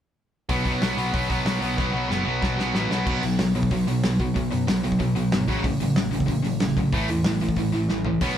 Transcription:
0.49 B1 B2 F#3 B3, kick, open hi-hat
0.65 B1 B2 F#3 B3, kick, open hi-hat
0.82 B1 B2 F#3 B3, snare, open hi-hat
0.97 B1 B2 F#3 B3, open hi-hat
1.13 B1 B2 F#3 B3, kick, open hi-hat
1.29 B1 B2 F#3 B3, kick, open hi-hat
1.45 B1 B2 F#3 B3, snare, open hi-hat
1.61 B1 B2 F#3 B3, open hi-hat
1.77 B1 B2 F#3 B3, kick, snare
1.92 B1 B2 F#3 B3
2.08 F#1 B2 F#3 B3, snare
2.24 B1 B2 F#3 B3
2.41 B2 F#3 B3, kick, snare
2.57 B1 B2 F#3 B3, snare
2.74 A1 B2 F#3 B3, snare
2.90 B1 B2 F#3 B3, snare
3.05 B1 B2 F#3 B3, kick, crash
3.22 B1 B2 F#3, open hi-hat
3.38 B1 B2 F#3, snare, open hi-hat
3.55 B1 B2 F#3, open hi-hat
3.63 kick
3.71 B1 B2 F#3, kick, open hi-hat
3.87 B1 B2 F#3, open hi-hat
4.03 B1 B2 F#3, snare, open hi-hat
4.20 B1 B2 F#3, kick, open hi-hat
4.34 B1 B2 F#3, kick, open hi-hat
4.51 F#2 B2 F#3, open hi-hat
4.67 B1 B2 F#3, snare, open hi-hat
4.83 B1 B2 F#3, open hi-hat
4.92 kick
4.99 B1 B2 F#3, kick, open hi-hat
5.15 B1 B2 F#3, open hi-hat
5.32 G1 B2 F#3, snare, open hi-hat
5.48 A1 F#2 C#3 F#3, kick, open hi-hat
5.64 A1 F#2 C#3, kick, open hi-hat
5.80 A1 F#2 C#3, open hi-hat
5.96 A1 F#2 C#3, snare, open hi-hat
6.11 A1 F#2 C#3, open hi-hat
6.20 kick
6.26 A1 F#2 C#3, kick, open hi-hat
6.43 A1 F#2 C#3, open hi-hat
6.60 A1 F#2 C#3, snare, open hi-hat
6.77 A1 F#2 C#3, kick, open hi-hat
6.92 A1 A2 E3 A3, kick, open hi-hat
7.08 E2 A2 E3, open hi-hat
7.24 A1 A2 E3, snare, open hi-hat
7.40 A1 A2 E3, open hi-hat
7.49 kick
7.56 A1 A2 E3, kick, open hi-hat
7.72 A1 A2 E3, open hi-hat
7.89 A1 A2 E3, snare
8.05 A1 A2 E3, floor tom
8.21 B1 B2 F#3 B3, kick, open hi-hat, crash

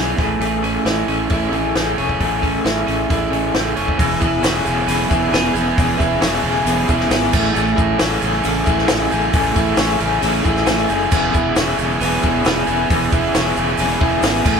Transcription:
Already playing: B1 E3 G#3 B3 C#4 E4 G#4
0.18 A1 E3 A3 C#4 G#4, kick, snare, open hi-hat
0.40 A1 E3 A3 C#4 G#4, open hi-hat
0.63 C#4, open hi-hat
0.85 A1 E3 A3 C#4 E4 G#4, snare, open hi-hat
1.07 A1 C#4, open hi-hat
1.30 A1 E3 A3 C#4 E4 G#4, kick, open hi-hat
1.52 A1 C#4 G#4, open hi-hat
1.57 A3
1.75 A1 A3 C#4 G#4, snare, open hi-hat
1.98 E1 A3 C#4 G#4 C#5, open hi-hat
2.09 kick
2.20 A1 E3 A3 C#4 G#4, kick, open hi-hat
2.42 C#4, kick, open hi-hat
2.64 A1 A3 E4 G#4, snare, open hi-hat
2.87 A1 C#4, open hi-hat
3.09 A1 E3 A3 C#4 E4 G#4, kick, open hi-hat
3.31 A1 A3 C#4 G#4, open hi-hat
3.54 A1 E3 A3 C#4 G#4, snare, open hi-hat
3.75 F#1 A3 C#4 G#4 C#5, open hi-hat
3.88 kick
3.97 E1 E3 B3 C#4 G#4, kick, open hi-hat, shaker
4.11 shaker
4.20 E1 B3 C#4 E4 G#4, kick, shaker
4.42 E1 E3 B3 C#4 G#4 C#5, snare, open hi-hat, shaker
4.65 E1 E3 B3 C#4 G#4, shaker
4.77 shaker
4.87 E1 E3 B3 C#4 G#4, open hi-hat, shaker
5.10 E1 E3 B3 C#4 E4 G#4, kick, shaker
5.32 E1 E3 B3 C#4 G#4, snare, open hi-hat, shaker
5.54 E1 B3 C#4 G#4, shaker
5.67 shaker
5.77 E1 E3 B3 C#4 G#4, kick, open hi-hat, shaker
5.98 E1 B3 C#4 E4 G#4, kick, shaker
6.21 E1 E3 B3 C#4 G#4 C#5, snare, open hi-hat, shaker
6.43 E1 E3 B3 C#4 G#4
6.56 shaker
6.66 E1 E3 B3 C#4 G#4, open hi-hat, shaker
6.88 E1 E3 B3 C#4 E4 G#4, kick, shaker
7.00 snare
7.10 G#1 E3 B3 C#4 G#4, snare, open hi-hat, shaker
7.33 A1 E3 A3 C#4 G#4, kick, crash, shaker
7.45 shaker
7.55 A1 E3 A3 C#4 G#4, shaker
7.67 shaker
7.76 A1 C#4 E4 G#4, kick, shaker
7.80 A3
7.99 A1 E3 A3 C#4 G#4 C#5, snare, open hi-hat, shaker
8.22 A1 E3 A3 C#4 G#4, shaker
8.34 shaker
8.44 A1 E3 A3 C#4 G#4, open hi-hat, shaker
8.66 A1 E3 A3 C#4 E4 G#4, kick, shaker
8.78 snare
8.88 A1 E3 A3 C#4 G#4, snare, open hi-hat, shaker
9.11 A1 A3 C#4 G#4, shaker
9.22 shaker
9.33 A1 E3 A3 C#4 G#4, kick, open hi-hat, shaker
9.45 shaker
9.55 A1 A3 C#4 E4 G#4, kick, shaker
9.77 A1 E3 A3 C#4 G#4 C#5, snare, open hi-hat, shaker
9.89 shaker
10.00 A1 E3 A3 C#4 G#4, shaker
10.12 shaker
10.22 A1 E3 A3 C#4 G#4, open hi-hat, shaker
10.35 shaker
10.43 A1 E3 A3 C#4 E4 G#4, kick, shaker
10.56 snare, shaker
10.67 A1 E3 A3 C#4 G#4, snare, open hi-hat, shaker
10.78 shaker
10.89 F#1 A3 C#4 G#4, shaker
11.00 shaker
11.11 E1 E3 B3 C#4 G#4, kick, crash, shaker
11.34 E1 B3 C#4 E4 G#4, kick, shaker
11.56 E1 E3 B3 C#4 G#4 C#5, snare, open hi-hat, shaker
11.78 E1 E3 B3 C#4 G#4, shaker
11.90 shaker
12.01 E1 E3 B3 C#4 G#4, open hi-hat, shaker
12.22 E1 E3 B3 C#4 E4 G#4, kick, shaker
12.45 E1 E3 B3 C#4 G#4, snare, open hi-hat, shaker
12.67 E1 B3 C#4 G#4, shaker
12.79 shaker
12.89 E1 E3 B3 C#4 G#4, kick, open hi-hat, shaker
13.01 shaker
13.12 E1 B3 C#4 E4 G#4, kick, shaker
13.34 E1 E3 B3 C#4 G#4 C#5, snare, open hi-hat, shaker
13.56 E1 E3 B3 C#4 G#4, shaker
13.67 shaker
13.77 E1 E3 B3 C#4 G#4, open hi-hat, shaker
14.00 E1 E3 B3 C#4 E4 G#4, kick
14.22 G#1 E3 B3 C#4 G#4, snare, open hi-hat, shaker
14.44 A1 E3 A3 C#4 G#4, kick, crash, shaker
14.55 shaker

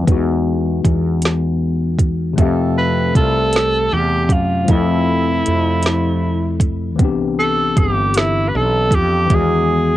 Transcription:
0.03 E3 F#3
0.07 E2 B3 D#4, kick, closed hi-hat
0.12 G#3 F#4
0.85 E2, kick, closed hi-hat
1.22 snare, closed hi-hat
1.99 kick, closed hi-hat
2.33 C3 A3
2.38 F2 E3 C4 A4 E5, kick, closed hi-hat
2.42 G4
2.78 B4
3.15 C2 C3 A3 F4 A4, kick, closed hi-hat
3.53 snare, closed hi-hat
3.93 E2 G4
4.24 G4
4.29 F#2 F4, kick, closed hi-hat
4.64 F3 A3, kick, closed hi-hat
4.69 F2 E3 C4 E4 A4
4.73 A4
5.46 F2 C3 F3 A3, closed hi-hat
5.83 snare, closed hi-hat
6.60 kick, closed hi-hat
6.96 C2 E3 B3, kick, closed hi-hat
7.00 C4 D4
7.05 G4
7.39 A4
7.77 G1 G4, kick, closed hi-hat
8.14 E4, snare, closed hi-hat
8.49 B4
8.55 B1 A4
8.91 F2, kick, closed hi-hat
8.95 G4
9.26 E3 G3, kick, closed hi-hat
9.30 E2 D#3 B3 G#4
9.35 G#3 F#4

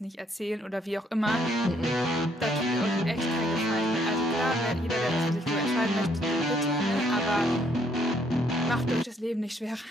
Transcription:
1.27 E2 E3
1.45 A#2 A#3
1.65 E2
1.83 B2 B3
2.04 E2 E3
2.24 muted distorted electric guitar stroke
2.42 D3 D4
2.60 B2 B3
2.81 G2 G3
2.99 E2
3.17 E2 E3
3.55 A2 A3
3.93 E2 E3
4.32 E2 E3
4.51 A#2 A#3
4.71 E2
4.90 B2 B3
5.08 E2 E3
5.28 muted distorted electric guitar stroke
5.46 D3 D4
5.64 B2 B3
5.84 G2 G3
6.03 E2
6.22 E2 E3
6.41 D3 D4
6.79 G2 G3
6.97 B2 B3
7.16 E2 E3
7.37 E2 B2 E3
7.55 E2 B2
7.75 E2 B2
7.94 E2 B2 E3
8.12 E2 B2
8.31 E2 B2
8.49 E2 B2 E3
8.68 E2 B2
8.88 E2 B2 E3

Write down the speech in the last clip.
nicht erzählen oder wie auch immer, mhm. da tut ihr euch echt keinen Gefallen mit. Also klar, wer, jeder, der das für sich so entscheiden möchte, dann bitte, ne? Aber macht euch das Leben nicht schwerer.